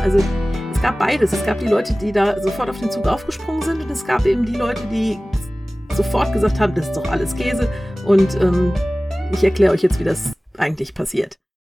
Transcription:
Already playing: upright bass E1, steel-string acoustic guitar E2, string section E3 G3 B3, pedal steel guitar G4 B4 E5, resonator guitar played with a steel bar B4 G5
0.18 steel-string acoustic guitar E3 G3 B3 E4, snare, closed hi-hat
0.54 resonator guitar played with a steel bar A4 F#5, closed hi-hat
0.75 upright bass D2, steel-string acoustic guitar D3, string section D3 F#3 A3, pedal steel guitar G4 B4 D5, kick, closed hi-hat
0.96 pedal steel guitar F#4
1.02 pedal steel guitar A4
1.11 closed hi-hat
1.32 steel-string acoustic guitar D3 A3 D4 F#4, resonator guitar played with a steel bar D5, snare, closed hi-hat
1.66 resonator guitar played with a steel bar E5, closed hi-hat
1.90 upright bass G1, steel-string acoustic guitar G2, kick, closed hi-hat
2.25 resonator guitar played with a steel bar D5, closed hi-hat
2.47 steel-string acoustic guitar D3 G3 B3 G4, resonator guitar played with a steel bar E5, cross-stick, closed hi-hat
2.82 resonator guitar played with a steel bar D5, closed hi-hat
3.04 upright bass D2, steel-string acoustic guitar D3, resonator guitar played with a steel bar B4, kick, closed hi-hat
3.39 resonator guitar played with a steel bar A4, closed hi-hat
3.61 steel-string acoustic guitar D3 G3 B3 G4, resonator guitar played with a steel bar G4, cross-stick, closed hi-hat
3.96 closed hi-hat
4.19 upright bass G1, steel-string acoustic guitar G2, resonator guitar played with a steel bar B4, kick, closed hi-hat
4.54 resonator guitar played with a steel bar D5, closed hi-hat
4.76 steel-string acoustic guitar D3 G3 B3 G4, cross-stick, closed hi-hat
5.11 closed hi-hat
5.33 upright bass A1, steel-string acoustic guitar D3, kick, closed hi-hat
5.68 closed hi-hat
5.90 upright bass B1, steel-string acoustic guitar D3 G3 B3 G4, resonator guitar played with a steel bar D5, cross-stick, closed hi-hat
6.24 steel-string acoustic guitar B3 G4, resonator guitar played with a steel bar E5, closed hi-hat
6.47 upright bass C2, steel-string acoustic guitar C3, kick, closed hi-hat
6.82 resonator guitar played with a steel bar D5, closed hi-hat
7.04 upright bass A1, steel-string acoustic guitar E3 G3 C4 E4, resonator guitar played with a steel bar E5, cross-stick, closed hi-hat
7.39 resonator guitar played with a steel bar D5, closed hi-hat
7.61 upright bass B1, steel-string acoustic guitar G2, resonator guitar played with a steel bar C5, kick, closed hi-hat
7.96 resonator guitar played with a steel bar B4, closed hi-hat
8.18 upright bass C2, steel-string acoustic guitar E3 G3 C4 E4, resonator guitar played with a steel bar C5, cross-stick, closed hi-hat
8.53 resonator guitar played with a steel bar C5, closed hi-hat
8.75 upright bass D2, steel-string acoustic guitar D3, resonator guitar played with a steel bar D5, kick, closed hi-hat
9.11 resonator guitar played with a steel bar F#5, closed hi-hat
9.33 steel-string acoustic guitar D3 A3 D4 F#4, cross-stick, closed hi-hat
9.67 steel-string acoustic guitar D4 F#4, closed hi-hat
9.87 steel-string acoustic guitar A2, resonator guitar played with a steel bar E5
9.91 upright bass A1, kick, snare
10.08 snare
10.26 high tom

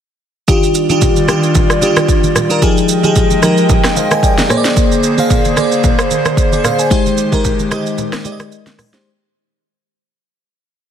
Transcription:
0.48 fm electric piano D#3 D4 F4 G4, analog synth pad D#3 G3 F4 D5, kick, shaker
0.63 shaker
0.75 shaker
0.89 fm electric piano D#3 D4 F4 G4, high conga, shaker
1.02 kick, low conga, shaker
1.16 high conga, shaker
1.28 fm electric piano D#3 D4 F4 G4, cross-stick, high conga, shaker
1.43 shaker
1.55 kick, low conga, shaker
1.70 cross-stick, shaker
1.81 fm electric piano D#3 D4 F4 G4, high conga, shaker
1.96 cross-stick, high conga, shaker
2.08 kick, shaker
2.23 high conga, shaker
2.36 cross-stick, low conga, shaker
2.49 fm electric piano D#3 D4 F4 A#4, shaker
2.62 fm electric piano F3 D#4 G4 G#4, analog synth pad F3 G#3 D#5 G5, kick, shaker
2.77 shaker
2.89 shaker
3.03 fm electric piano F3 D#4 G4 G#4, high conga, shaker
3.16 kick, low conga, shaker
3.30 high conga, shaker
3.42 fm electric piano F3 D#4 G4 A#4, cross-stick, high conga, shaker
3.57 shaker
3.69 kick, low conga, shaker
3.84 cross-stick, snare, shaker
3.96 fm electric piano C5 F5, high conga, shaker
4.11 fm electric piano D#5 G#5, cross-stick, high conga, shaker
4.23 fm electric piano D5 G5, kick, shaker
4.38 fm electric piano A#4 D#5, snare, high conga, shaker
4.49 analog synth pad D3 A#3 G#4 C5, fm electric piano A#3 G#4 C5 C#5, cross-stick, low conga, shaker
4.57 fm electric piano D5
4.65 snare, shaker
4.77 kick, shaker
4.92 shaker
5.03 shaker
5.18 fm electric piano A#3 G#4 C5 F5, high conga, shaker
5.30 kick, low conga, shaker
5.45 high conga, shaker
5.56 fm electric piano A#3 G#4 C5 D5, cross-stick, high conga, shaker
5.72 shaker
5.84 kick, low conga, shaker
5.99 cross-stick, shaker
6.11 high conga, shaker
6.25 cross-stick, high conga, shaker
6.37 kick, shaker
6.52 fm electric piano G#4 D5, high conga, shaker
6.64 fm electric piano C5 F5, cross-stick, low conga, shaker
6.79 fm electric piano D5 G#5, shaker
6.90 analog synth pad D#3 G#3 G4, fm electric piano G#3 D#4 G4 C5, kick, shaker
7.06 high conga, shaker
7.18 shaker
7.32 fm electric piano G#3 D#4 G4 A#4, kick, high conga, shaker
7.45 kick, low conga, shaker
7.59 high conga, shaker
7.71 fm electric piano G#3 D#4 G4 D#5, cross-stick, high conga, shaker
7.86 shaker
7.98 low conga, shaker
8.13 cross-stick, snare, shaker
8.24 fm electric piano G#3 D#4 G4 D5, high conga, shaker
8.32 fm electric piano D#5
8.39 cross-stick, high conga, shaker
8.52 shaker
8.66 snare, high conga, shaker
8.78 cross-stick, open hi-hat, low conga, shaker
8.93 fm electric piano G#3 D#4 G4 C5, snare, shaker

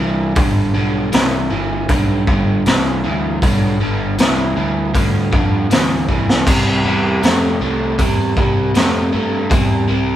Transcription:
Already playing: overdriven electric guitar G2 E3
0.00 picked electric bass C2
0.35 picked electric bass G1, overdriven electric guitar G2 D3, kick, open hi-hat
0.74 picked electric bass B1, overdriven electric guitar G2 D3
1.12 picked electric bass C2, overdriven electric guitar G2 E3, snare, open hi-hat
1.50 picked electric bass G1, overdriven electric guitar G2 E3
1.89 picked electric bass B1, overdriven electric guitar G2 D3, kick, open hi-hat
2.27 picked electric bass G1, overdriven electric guitar G2 D3, kick
2.66 picked electric bass C2, overdriven electric guitar G2 E3, snare, open hi-hat
3.04 picked electric bass D2, overdriven electric guitar G2 E3
3.42 picked electric bass B1, overdriven electric guitar G2 D3, kick, open hi-hat
3.80 picked electric bass G1, overdriven electric guitar G2 D3
4.17 picked electric bass C2, overdriven electric guitar G2 E3, snare, open hi-hat
4.56 picked electric bass D2, overdriven electric guitar G2 E3
4.94 picked electric bass D2, overdriven electric guitar G2 D3, kick, open hi-hat
5.32 picked electric bass F2, overdriven electric guitar G2 D3, kick
5.70 picked electric bass D2, overdriven electric guitar G2 E3, snare, open hi-hat
6.09 picked electric bass C2, overdriven electric guitar G2 E3, kick
6.29 snare
6.46 picked electric bass C2, overdriven electric guitar C3 G3, kick, open hi-hat, crash
6.84 picked electric bass E2, overdriven electric guitar C3 G3
7.23 picked electric bass F2, overdriven electric guitar C3 A3, snare, open hi-hat
7.61 picked electric bass C2, overdriven electric guitar C3 A3
7.98 picked electric bass E2, overdriven electric guitar C3 G3, kick, open hi-hat
8.37 picked electric bass C2, overdriven electric guitar C3 G3, kick
8.74 picked electric bass F2, overdriven electric guitar C3 A3, snare, open hi-hat
9.12 picked electric bass G2, overdriven electric guitar C3 A3
9.49 picked electric bass E2, overdriven electric guitar C3 G3, kick, open hi-hat
9.88 picked electric bass C2, overdriven electric guitar C3 G3

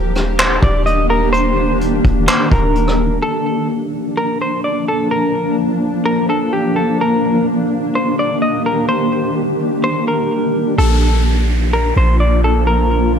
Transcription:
Already playing: 808-style bass D#1, ambient pad D#3 A#3 D4 G4
0.15 cross-stick, closed hi-hat
0.39 clean electric guitar C5, clap
0.62 808-style bass D#1, clean electric guitar D5, kick, closed hi-hat
0.86 clean electric guitar D#5, closed hi-hat
1.10 clean electric guitar A#4
1.33 clean electric guitar C5, closed hi-hat
1.81 closed hi-hat
2.04 808-style bass D#1, kick, closed hi-hat
2.28 clean electric guitar C5, clap, closed hi-hat
2.51 808-style bass D#1, clean electric guitar A#4, kick, closed hi-hat
2.75 closed hi-hat
2.88 cross-stick
3.22 ambient pad F3 A#3 D4 A5, clean electric guitar A4
4.17 clean electric guitar A#4
4.42 clean electric guitar C5
4.64 clean electric guitar D5
4.88 clean electric guitar A4
5.11 clean electric guitar A#4
6.06 clean electric guitar A#4
6.30 clean electric guitar A4
6.53 clean electric guitar G4
6.76 clean electric guitar A4
7.00 ambient pad D#3 G4, clean electric guitar A#4
7.95 clean electric guitar C5
8.19 clean electric guitar D5
8.42 clean electric guitar D#5
8.66 clean electric guitar A#4
8.89 clean electric guitar C5
9.84 clean electric guitar C5
10.08 clean electric guitar A#4
10.78 808-style bass A#1, ambient pad F3 A#3 D4 F4, clean electric guitar A4, downlifter
11.73 clean electric guitar A#4
11.96 808-style bass A#1, clean electric guitar C5
12.20 clean electric guitar D5
12.44 clean electric guitar A4
12.67 ambient pad G4, clean electric guitar A#4

